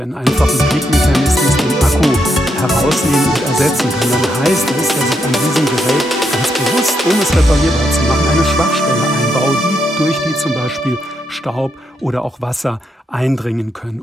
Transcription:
0.27 analog synth pad D3 F#3 A3 E4, felt piano A3 A4, synth arpeggio sound D4, supersaw synth F#4 D5, synth pluck D6, kick, snare, closed hi-hat, riser
0.38 analog synth bass D2, closed hi-hat
0.49 synth arpeggio sound F#4, open hi-hat
0.60 analog synth bass D2, synth arpeggio sound D4, supersaw synth F#4 D5, synth pluck D6, closed hi-hat
0.71 synth arpeggio sound A4, kick, snare, closed hi-hat
0.82 synth arpeggio sound D4, closed hi-hat
0.93 analog synth bass D2, felt piano F#3 F#4, synth arpeggio sound F#4, supersaw synth D5 F#5, synth pluck F#6, open hi-hat
1.04 analog synth bass D2, synth arpeggio sound D4, closed hi-hat
1.15 supersaw synth F#4 D5, synth arpeggio sound A4, synth pluck D6, kick, snare, closed hi-hat
1.26 analog synth bass D2, synth arpeggio sound D4, closed hi-hat
1.37 supersaw synth D4 B4, synth arpeggio sound F#4, synth pluck B5, open hi-hat
1.48 analog synth bass D2, synth arpeggio sound D4, closed hi-hat
1.59 felt piano A3 A4, synth arpeggio sound A4, kick, snare, closed hi-hat
1.70 synth arpeggio sound D4, closed hi-hat
1.81 analog synth bass D2, synth arpeggio sound F#4, open hi-hat
1.92 analog synth bass D2, synth arpeggio sound D4, closed hi-hat
2.03 analog synth pad C#3 F#4, synth arpeggio sound C#4, supersaw synth A4 C#5, synth pluck C#6, kick, snare, closed hi-hat
2.14 analog synth bass F#1, closed hi-hat
2.25 felt piano F#3 F#4, synth arpeggio sound A4, open hi-hat
2.36 analog synth bass F#1, synth arpeggio sound C#4, supersaw synth A4 C#5, synth pluck C#6, closed hi-hat
2.47 synth arpeggio sound C#5, kick, snare, closed hi-hat
2.58 synth arpeggio sound C#4, closed hi-hat
2.69 analog synth bass F#1, synth arpeggio sound A4, supersaw synth C#5 E5, synth pluck E6, open hi-hat
2.80 analog synth bass F#1, synth arpeggio sound C#4, closed hi-hat
2.91 supersaw synth A4 C#5, synth arpeggio sound C#5, synth pluck C#6, kick, snare, closed hi-hat
3.02 analog synth bass F#1, synth arpeggio sound C#4, open hi-hat
3.13 supersaw synth F#4 A4, synth arpeggio sound A4, synth pluck A5, open hi-hat
3.24 analog synth bass F#1, synth arpeggio sound C#4, closed hi-hat
3.35 synth arpeggio sound C#5, kick, snare, closed hi-hat
3.46 synth arpeggio sound C#4, closed hi-hat
3.57 analog synth bass F#1, synth arpeggio sound A4, open hi-hat
3.68 analog synth bass F#1, synth arpeggio sound C#4, closed hi-hat
3.79 analog synth pad D3 B3 G4, synth arpeggio sound B3, felt piano B3 B4, supersaw synth G4 B4, synth pluck B5, kick, snare, closed hi-hat
3.90 analog synth bass G1, closed hi-hat
4.02 synth arpeggio sound G4, snare, open hi-hat
4.13 analog synth bass G1, synth arpeggio sound B3, supersaw synth G4 B4, synth pluck B5, closed hi-hat
4.24 synth arpeggio sound A4, kick, snare, closed hi-hat
4.35 synth arpeggio sound B3, closed hi-hat
4.46 analog synth bass G1, felt piano G3 G4, synth arpeggio sound G4, supersaw synth B4 D5, synth pluck D6, snare, open hi-hat
4.57 analog synth bass G1, synth arpeggio sound B3, closed hi-hat
4.68 synth arpeggio sound B3, felt piano B3 B4, supersaw synth G4 B4, synth pluck B5, kick, snare, closed hi-hat
4.79 analog synth bass G1, closed hi-hat
4.90 synth arpeggio sound G4, snare, open hi-hat
5.01 analog synth bass G1, synth arpeggio sound B3, supersaw synth G4 B4, synth pluck B5, closed hi-hat
5.12 synth arpeggio sound A4, kick, snare, closed hi-hat
5.23 synth arpeggio sound B3, closed hi-hat
5.34 analog synth bass G1, felt piano G3 G4, synth arpeggio sound G4, supersaw synth B4 D5, synth pluck D6, snare, open hi-hat
5.45 analog synth bass G1, synth arpeggio sound B3, closed hi-hat
5.56 analog synth pad E3 A3 E4, synth arpeggio sound B3, felt piano B3 B4, supersaw synth G4 B4, synth pluck B5, kick, snare, closed hi-hat
5.67 analog synth bass A1, snare, closed hi-hat
5.78 synth arpeggio sound G4, snare, open hi-hat
5.89 analog synth bass A1, synth arpeggio sound B3, supersaw synth G4 B4, synth pluck B5, snare, closed hi-hat
6.00 synth arpeggio sound B3, felt piano B3 B4, synth pluck B5, kick, snare, closed hi-hat
6.11 snare, closed hi-hat
6.22 analog synth bass A1, synth arpeggio sound G4, snare, open hi-hat
6.33 analog synth bass A1, synth arpeggio sound B3, supersaw synth G4 B4, synth pluck B5, snare, closed hi-hat
6.44 felt piano B3 B4, synth arpeggio sound B3, supersaw synth G4 B4, synth pluck B5, kick, snare, closed hi-hat
6.55 analog synth bass A1, snare, open hi-hat
6.66 felt piano B3 B4, synth arpeggio sound B3, supersaw synth G4 B4, synth pluck B5, snare, open hi-hat
6.77 analog synth bass A1, snare, closed hi-hat
6.88 synth arpeggio sound B3, felt piano B3 B4, supersaw synth G4 B4, synth pluck B5, kick, snare, closed hi-hat
6.99 snare, closed hi-hat
7.10 analog synth bass E2, synth arpeggio sound B3, felt piano B3 B4, supersaw synth G4 B4, synth pluck B5, snare, open hi-hat
7.21 analog synth bass A2, snare, closed hi-hat
7.32 analog synth bass D2, analog synth pad D3 F#3 A3 E4, felt piano D4, synth arpeggio sound D4, supersaw synth D5, synth pluck D6, kick, snare, crash

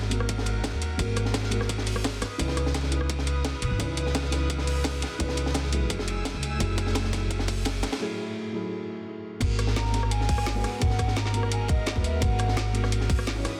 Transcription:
Already playing: upright bass G#1, felt piano G#3 B3 F#4 A#4, string section A#4 F#5
0.02 snare
0.10 felt piano G#3 B3 F#4 A#4, closed hi-hat, ride
0.20 cross-stick
0.29 kick, closed hi-hat, ride
0.38 snare
0.46 closed hi-hat, ride
0.64 kick, snare, closed hi-hat, ride
0.73 upright bass D#2
0.82 closed hi-hat, ride
0.98 upright bass G#1, felt piano G#3 B3 F#4 A#4, kick, closed hi-hat, ride
1.16 cross-stick, closed hi-hat, ride
1.25 snare
1.34 kick, snare, closed hi-hat, ride
1.43 snare
1.50 felt piano G#3 B3 F#4 A#4, closed hi-hat, ride
1.61 cross-stick, snare
1.69 kick, closed hi-hat, ride
1.78 snare
1.86 closed hi-hat, open hi-hat
1.96 cross-stick
2.04 kick, snare, closed hi-hat, ride
2.22 string section B4 D#6, cross-stick, snare, closed hi-hat, ride
2.38 upright bass C#2, felt piano E3 C#4 D#4 B4, kick, closed hi-hat, ride
2.48 snare
2.57 cross-stick, closed hi-hat, ride
2.66 snare
2.74 kick, snare, closed hi-hat, ride
2.83 snare
2.91 felt piano E3 C#4 D#4 B4, closed hi-hat, ride
3.01 cross-stick
3.10 kick, closed hi-hat, ride
3.19 snare
3.27 closed hi-hat, ride
3.45 kick, snare, closed hi-hat, ride
3.62 upright bass B1, closed hi-hat, ride
3.71 upright bass G#1
3.78 upright bass C#2, felt piano E3 C#4 D#4 B4, kick, closed hi-hat, ride
3.97 closed hi-hat, ride
4.07 snare
4.15 kick, snare, closed hi-hat, ride
4.23 snare
4.31 felt piano E3 C#4 D#4 B4, snare, closed hi-hat, ride
4.50 kick, closed hi-hat, ride
4.58 snare
4.67 closed hi-hat, open hi-hat
4.84 kick, snare, closed hi-hat, ride
5.02 snare, closed hi-hat, ride
5.19 upright bass C#2, felt piano E3 C#4 D#4 B4, kick, closed hi-hat, ride
5.29 snare
5.37 closed hi-hat, ride
5.46 snare
5.54 kick, snare, closed hi-hat, ride
5.64 snare
5.71 felt piano F#3 A3 E4 G#4, closed hi-hat, ride
5.90 upright bass F#1, string section A3 G#5 E6, kick, closed hi-hat, ride
5.99 snare
6.08 closed hi-hat, ride
6.25 kick, snare, closed hi-hat, ride
6.34 upright bass C#2
6.43 closed hi-hat, ride
6.59 upright bass F#1, felt piano F#3 A3 E4 G#4, kick, closed hi-hat, ride
6.78 kick, closed hi-hat, ride
6.87 snare
6.95 kick, snare, closed hi-hat, ride
7.04 snare
7.12 felt piano F#3 A3 E4 G#4, kick, snare, closed hi-hat, ride
7.30 kick, closed hi-hat, ride
7.39 snare
7.48 kick, closed hi-hat, open hi-hat
7.65 kick, snare, closed hi-hat, ride
7.83 kick, snare, closed hi-hat, ride
7.92 snare, ride
8.00 felt piano F#3 A3 E4 G#4
8.52 felt piano F#3 A3 E4 G#4
9.40 upright bass G#1, felt piano G#3 B3 F#4 A#4, string section A#4 F#5, kick, closed hi-hat, crash, ride
9.59 cross-stick, closed hi-hat, ride
9.67 snare
9.76 flute A#5, snare, closed hi-hat, ride
9.85 snare
9.92 felt piano G#3 B3 F#4 A#4, snare, closed hi-hat, ride
10.03 cross-stick
10.11 flute G#5, closed hi-hat, ride
10.21 snare
10.29 kick, closed hi-hat, open hi-hat
10.38 cross-stick
10.46 snare, closed hi-hat, ride
10.55 felt piano G#3 B3 F#4 B4
10.64 cross-stick, snare, closed hi-hat, ride
10.75 flute G#5
10.80 upright bass G#1, felt piano G#3 B3 F#4 A#4, flute F#5, kick, closed hi-hat, ride
10.90 snare
10.98 kick, cross-stick, closed hi-hat, ride
11.08 snare
11.16 flute A#5, snare, closed hi-hat, ride
11.25 snare
11.33 felt piano G#3 B3 F#4 A#4, closed hi-hat, ride
11.43 cross-stick
11.52 flute G#5, closed hi-hat, ride
11.68 flute D#5, kick, closed hi-hat, ride
11.86 snare, closed hi-hat, ride
11.95 upright bass D#2, felt piano G#3 B3 F#4 B4, kick
12.04 flute E5, closed hi-hat, ride
12.20 upright bass G#1, felt piano G#3 B3 F#4 A#4, flute F#5, kick, closed hi-hat, ride
12.39 cross-stick, closed hi-hat, ride
12.48 snare
12.57 snare, closed hi-hat, ride
12.65 snare
12.73 felt piano G#3 B3 F#4 A#4, closed hi-hat, ride
12.83 cross-stick, snare
12.92 closed hi-hat, ride
13.01 snare
13.10 kick, closed hi-hat, open hi-hat
13.19 cross-stick
13.27 snare, closed hi-hat, ride
13.36 felt piano E3 C#4 D#4 C#5
13.45 string section B4 D#6, cross-stick, snare, closed hi-hat, ride

